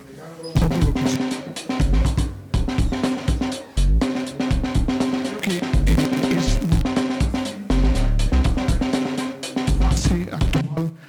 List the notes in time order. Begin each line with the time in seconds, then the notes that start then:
0.56 D1, kick, closed hi-hat
0.71 snare
0.81 D1, kick, closed hi-hat
0.95 snare
1.06 snare, closed hi-hat
1.20 snare
1.31 snare, closed hi-hat
1.56 closed hi-hat
1.69 snare
1.80 F#1, kick, closed hi-hat
1.93 A1, snare
2.05 kick, closed hi-hat
2.18 kick, closed hi-hat
2.54 D1, kick, closed hi-hat
2.68 snare
2.78 D1, kick, closed hi-hat
2.92 snare
3.03 snare, closed hi-hat
3.17 snare
3.28 kick, closed hi-hat
3.41 snare
3.52 closed hi-hat
3.77 F#1, closed hi-hat
3.90 A1
4.01 snare, closed hi-hat
4.15 snare
4.27 closed hi-hat
4.40 snare
4.50 D1, kick, closed hi-hat
4.63 snare
4.75 D1, kick, closed hi-hat
4.88 snare
5.00 snare, closed hi-hat
5.13 snare
5.24 snare, closed hi-hat
5.50 closed hi-hat
5.62 snare
5.73 F#1, kick, closed hi-hat
5.86 A1, closed hi-hat
5.98 snare, closed hi-hat
6.12 snare
6.23 snare, closed hi-hat
6.37 snare
6.47 D1, snare, closed hi-hat
6.72 D1, kick, closed hi-hat
6.85 snare
6.96 snare, closed hi-hat
7.09 snare
7.20 kick, closed hi-hat
7.34 snare
7.45 closed hi-hat
7.70 F#1, snare, closed hi-hat
7.83 A1, snare
7.95 D1, snare, closed hi-hat
8.19 closed hi-hat
8.32 C2, snare
8.44 D1, kick, closed hi-hat
8.57 snare
8.68 D1, kick, closed hi-hat
8.81 snare
8.93 snare, closed hi-hat
9.05 snare
9.18 snare, closed hi-hat
9.43 closed hi-hat
9.56 snare
9.67 F#1, kick, closed hi-hat
9.80 A1, snare
9.91 kick, closed hi-hat
10.05 kick, closed hi-hat
10.41 D1, kick, closed hi-hat
10.55 snare